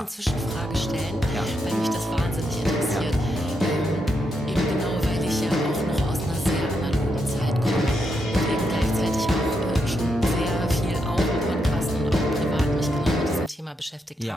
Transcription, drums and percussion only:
0.27 kick medium
0.27 closed hi-hat soft
0.50 closed hi-hat medium
0.75 kick medium
0.75 closed hi-hat soft
0.98 closed hi-hat medium
1.22 kick medium
1.22 closed hi-hat medium
1.47 closed hi-hat soft
1.58 closed hi-hat medium
1.69 closed hi-hat medium
1.94 closed hi-hat medium
2.18 kick medium
2.18 closed hi-hat medium
2.42 closed hi-hat medium
2.53 closed hi-hat medium
2.65 kick medium
2.65 snare medium
2.65 closed hi-hat soft
2.89 closed hi-hat medium
3.12 kick medium
3.12 closed hi-hat soft
3.36 closed hi-hat soft
3.48 closed hi-hat soft
3.60 snare medium
3.60 closed hi-hat medium
3.84 closed hi-hat soft
4.07 kick medium
4.07 closed hi-hat medium
4.31 closed hi-hat soft
4.56 kick medium
4.56 snare loud
4.56 closed hi-hat soft
4.80 closed hi-hat medium
5.03 kick medium
5.03 closed hi-hat medium
5.27 closed hi-hat soft
5.38 closed hi-hat medium
5.51 snare medium
5.51 closed hi-hat medium
5.75 closed hi-hat medium
5.98 kick loud
5.98 closed hi-hat medium
6.21 closed hi-hat medium
6.34 closed hi-hat medium
6.45 kick medium
6.45 snare medium
6.45 closed hi-hat soft
6.70 closed hi-hat medium
6.93 kick medium
6.93 closed hi-hat medium
7.18 closed hi-hat soft
7.29 closed hi-hat soft
7.41 high tom soft
7.65 snare medium
7.77 snare medium
7.88 kick loud
7.88 crash medium
8.12 closed hi-hat medium
8.35 kick medium
8.35 snare loud
8.35 closed hi-hat medium
8.59 closed hi-hat medium
8.71 snare soft
8.82 kick loud
8.82 closed hi-hat medium
9.06 closed hi-hat medium
9.29 kick loud
9.29 snare loud
9.29 closed hi-hat medium
9.52 closed hi-hat medium
9.75 kick loud
9.75 closed hi-hat medium
9.99 closed hi-hat medium
10.22 kick loud
10.22 snare medium
10.22 closed hi-hat medium
10.46 closed hi-hat medium
10.70 kick medium
10.70 closed hi-hat medium
10.94 closed hi-hat medium
11.18 kick loud
11.18 snare loud
11.18 closed hi-hat medium
11.41 closed hi-hat medium
11.65 kick loud
11.65 closed hi-hat medium
11.88 closed hi-hat medium
12.12 kick loud
12.12 snare medium
12.12 closed hi-hat medium
12.36 closed hi-hat medium
12.59 kick loud
12.59 closed hi-hat medium
12.82 closed hi-hat soft
13.06 kick loud
13.06 snare loud
13.06 closed hi-hat medium
13.30 closed hi-hat medium

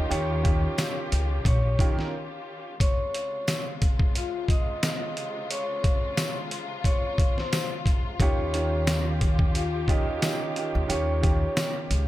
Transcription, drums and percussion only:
0.12 closed hi-hat medium
0.45 kick medium
0.45 closed hi-hat medium
0.78 snare loud
0.78 closed hi-hat loud
0.78 tambourine medium
1.12 closed hi-hat medium
1.45 kick medium
1.45 closed hi-hat medium
1.79 kick loud
1.79 closed hi-hat medium
1.99 snare soft
2.80 kick loud
2.80 closed hi-hat loud
3.14 closed hi-hat medium
3.47 snare loud
3.47 closed hi-hat loud
3.47 tambourine medium
3.82 kick loud
3.82 closed hi-hat medium
3.99 kick medium
4.15 closed hi-hat medium
4.48 kick loud
4.48 closed hi-hat medium
4.83 snare loud
4.83 closed hi-hat medium
4.83 tambourine medium
5.17 closed hi-hat medium
5.51 closed hi-hat loud
5.84 kick medium
5.84 closed hi-hat medium
6.17 snare loud
6.17 closed hi-hat loud
6.17 tambourine medium
6.51 closed hi-hat medium
6.84 kick medium
6.84 closed hi-hat medium
7.18 kick loud
7.18 closed hi-hat medium
7.38 snare soft
7.53 snare loud
7.53 closed hi-hat medium
7.53 tambourine medium
7.86 kick loud
7.86 closed hi-hat medium
8.20 kick loud
8.20 closed hi-hat loud
8.54 closed hi-hat medium
8.87 snare loud
8.87 closed hi-hat loud
8.87 tambourine medium
9.21 kick medium
9.21 closed hi-hat medium
9.39 kick medium
9.55 closed hi-hat medium
9.88 kick loud
9.88 closed hi-hat medium
10.22 snare loud
10.22 closed hi-hat medium
10.22 tambourine medium
10.56 closed hi-hat medium
10.90 closed hi-hat loud
11.23 kick medium
11.23 closed hi-hat medium
11.57 snare loud
11.57 closed hi-hat loud
11.57 tambourine medium
11.91 closed hi-hat medium

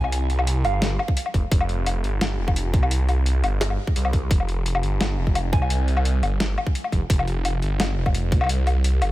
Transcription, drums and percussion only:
0.04 low woodblock medium
0.12 closed hi-hat medium
0.30 closed hi-hat soft
0.39 low woodblock medium
0.47 closed hi-hat medium
0.65 closed hi-hat soft
0.65 low woodblock medium
0.82 snare loud
0.82 closed hi-hat medium
0.99 low woodblock medium
1.08 kick medium
1.17 closed hi-hat medium
1.26 low woodblock medium
1.34 kick medium
1.34 closed hi-hat soft
1.52 kick loud
1.52 closed hi-hat medium
1.61 low woodblock medium
1.69 closed hi-hat soft
1.86 closed hi-hat medium
1.86 low woodblock medium
2.04 closed hi-hat soft
2.21 snare loud
2.21 closed hi-hat medium
2.21 low woodblock medium
2.48 kick medium
2.48 low woodblock medium
2.56 closed hi-hat medium
2.74 kick loud
2.74 closed hi-hat soft
2.83 low woodblock medium
2.91 closed hi-hat medium
3.09 closed hi-hat soft
3.09 low woodblock soft
3.26 closed hi-hat medium
3.44 closed hi-hat soft
3.44 low woodblock medium
3.61 snare loud
3.61 closed hi-hat medium
3.70 low woodblock medium
3.87 kick medium
3.96 closed hi-hat medium
4.05 low woodblock medium
4.13 kick medium
4.13 closed hi-hat soft
4.31 kick loud
4.31 closed hi-hat medium
4.40 low woodblock soft
4.49 closed hi-hat soft
4.66 closed hi-hat medium
4.75 low woodblock medium
4.83 closed hi-hat soft
5.01 snare loud
5.01 closed hi-hat medium
5.01 low woodblock medium
5.27 kick medium
5.35 closed hi-hat medium
5.35 low woodblock medium
5.53 kick loud
5.53 closed hi-hat soft
5.62 low woodblock medium
5.70 closed hi-hat medium
5.88 closed hi-hat soft
5.97 low woodblock medium
6.05 closed hi-hat medium
6.23 closed hi-hat soft
6.23 low woodblock medium
6.40 snare loud
6.40 closed hi-hat medium
6.58 low woodblock medium
6.67 kick medium
6.75 closed hi-hat medium
6.84 low woodblock soft
6.92 kick medium
6.92 closed hi-hat soft
7.10 kick loud
7.10 closed hi-hat medium
7.19 low woodblock medium
7.28 closed hi-hat soft
7.45 closed hi-hat medium
7.45 low woodblock medium
7.62 closed hi-hat soft
7.80 snare loud
7.80 closed hi-hat medium
7.80 low woodblock medium
8.06 kick medium
8.06 low woodblock medium
8.15 closed hi-hat medium
8.32 kick loud
8.32 closed hi-hat soft
8.41 low woodblock medium
8.44 low woodblock medium
8.47 closed hi-hat medium
8.47 low woodblock medium
8.67 closed hi-hat soft
8.67 low woodblock medium
8.84 closed hi-hat medium
9.02 closed hi-hat soft
9.02 low woodblock medium

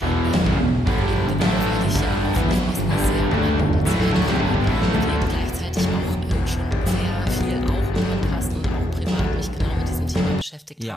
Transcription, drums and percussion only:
0.33 snare loud
0.33 open hi-hat medium
0.46 kick loud
0.87 kick loud
0.87 open hi-hat medium
1.41 snare loud
1.41 open hi-hat medium
1.96 kick loud
1.96 open hi-hat medium
2.36 kick medium
2.50 snare medium
2.50 open hi-hat medium
3.04 kick medium
3.18 high tom medium
3.31 high tom medium
3.45 high tom medium
3.59 mid tom medium
3.73 mid tom medium
3.87 snare medium
4.01 snare medium
4.14 snare medium
4.28 snare medium
4.40 mid tom medium
4.54 mid tom medium
4.67 kick medium
4.82 snare medium
4.95 floor tom medium
5.08 floor tom medium
5.22 kick medium
5.22 crash medium
5.76 snare loud
5.76 open hi-hat soft
6.31 kick medium
6.31 open hi-hat soft
6.72 kick medium
6.85 snare medium
6.85 open hi-hat soft
7.27 kick medium
7.40 kick medium
7.40 open hi-hat soft
7.68 kick medium
7.95 snare medium
7.95 open hi-hat soft
8.23 kick medium
8.50 open hi-hat soft
8.64 kick medium
9.06 snare medium
9.06 open hi-hat soft
9.19 kick medium
9.60 kick medium
9.60 open hi-hat soft
10.15 snare loud
10.15 open hi-hat soft

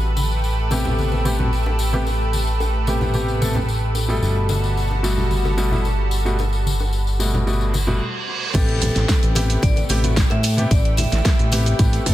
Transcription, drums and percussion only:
0.17 tambourine medium
0.17 high bongo soft
0.17 high conga medium
0.31 tambourine soft
0.44 tambourine soft
0.71 tambourine medium
0.71 high bongo medium
0.85 tambourine soft
0.85 low conga medium
0.98 tambourine soft
0.98 high conga medium
1.12 tambourine soft
1.12 high bongo soft
1.12 high conga medium
1.25 tambourine medium
1.39 tambourine soft
1.39 low conga medium
1.53 tambourine soft
1.66 high bongo medium
1.79 tambourine medium
1.94 tambourine soft
2.07 tambourine soft
2.07 high bongo soft
2.33 tambourine medium
2.33 high conga soft
2.47 tambourine soft
2.60 tambourine medium
2.60 high bongo medium
2.87 tambourine medium
3.01 tambourine soft
3.01 high bongo soft
3.01 low conga medium
3.14 tambourine medium
3.28 tambourine soft
3.42 tambourine medium
3.42 high conga medium
3.55 tambourine soft
3.55 high bongo medium
3.55 low conga medium
3.69 tambourine soft
3.95 tambourine medium
3.95 high bongo soft
4.09 tambourine soft
4.22 tambourine medium
4.49 tambourine medium
4.49 high bongo medium
4.49 high conga medium
4.64 tambourine soft
4.77 tambourine soft
4.91 high bongo soft
5.04 tambourine medium
5.18 tambourine soft
5.18 low conga medium
5.31 tambourine medium
5.31 high conga medium
5.45 tambourine soft
5.45 high bongo medium
5.45 high conga medium
5.58 tambourine medium
5.72 tambourine soft
5.72 low conga medium
5.85 tambourine soft
5.85 high bongo medium
6.11 tambourine medium
6.26 tambourine soft
6.39 tambourine soft
6.39 high bongo medium
6.53 tambourine soft
6.66 tambourine medium
6.66 high conga medium
6.80 tambourine soft
6.80 high bongo medium
6.93 tambourine soft
7.07 tambourine soft
7.20 tambourine medium
7.34 tambourine soft
7.34 high bongo medium
7.34 low conga medium
7.47 tambourine soft
7.61 tambourine soft
7.74 tambourine medium
7.74 high bongo medium
7.74 high conga medium
7.88 tambourine soft
7.88 low conga medium
8.55 kick loud
8.55 closed hi-hat medium
8.55 crash loud
8.55 tambourine medium
8.55 shaker soft
8.69 closed hi-hat soft
8.81 open hi-hat loud
8.81 tambourine medium
8.81 high bongo medium
8.81 low conga loud
8.81 shaker medium
8.96 snare soft
8.96 closed hi-hat soft
8.96 tambourine soft
8.96 shaker soft
9.09 kick loud
9.09 snare loud
9.09 closed hi-hat medium
9.09 tambourine soft
9.09 shaker soft
9.23 closed hi-hat soft
9.23 shaker soft
9.35 open hi-hat loud
9.35 tambourine medium
9.35 high bongo medium
9.35 shaker medium
9.50 closed hi-hat soft
9.50 tambourine soft
9.50 shaker soft
9.62 kick loud
9.62 closed hi-hat medium
9.62 tambourine medium
9.62 high conga medium
9.62 shaker soft
9.76 closed hi-hat soft
9.76 tambourine soft
9.76 high bongo medium
9.76 high conga medium
9.89 open hi-hat loud
9.89 tambourine medium
9.89 shaker medium
10.03 closed hi-hat soft
10.03 tambourine soft
10.03 low conga medium
10.03 shaker soft
10.17 kick loud
10.17 snare loud
10.17 closed hi-hat medium
10.17 tambourine medium
10.17 shaker soft
10.30 closed hi-hat soft
10.30 high bongo medium
10.43 open hi-hat loud
10.43 tambourine medium
10.43 shaker medium
10.58 closed hi-hat soft
10.58 tambourine soft
10.58 shaker soft
10.71 kick loud
10.71 closed hi-hat medium
10.71 tambourine soft
10.71 high bongo medium
10.71 shaker soft
10.85 closed hi-hat soft
10.97 open hi-hat loud
10.97 tambourine loud
10.97 high conga medium
10.97 low conga loud
10.97 shaker medium
11.11 snare soft
11.11 closed hi-hat soft
11.11 tambourine soft
11.11 shaker soft
11.25 kick loud
11.25 snare loud
11.25 closed hi-hat medium
11.25 tambourine medium
11.25 high bongo medium
11.25 shaker soft
11.39 closed hi-hat soft
11.39 shaker soft
11.52 open hi-hat loud
11.52 tambourine medium
11.52 shaker medium
11.66 closed hi-hat soft
11.66 tambourine soft
11.66 high bongo medium
11.66 shaker soft
11.79 kick loud
11.79 closed hi-hat medium
11.79 tambourine medium
11.79 shaker soft
11.93 closed hi-hat soft
11.93 tambourine soft
11.93 shaker soft
12.06 kick medium
12.06 open hi-hat loud
12.06 tambourine medium
12.06 high conga medium
12.06 shaker medium

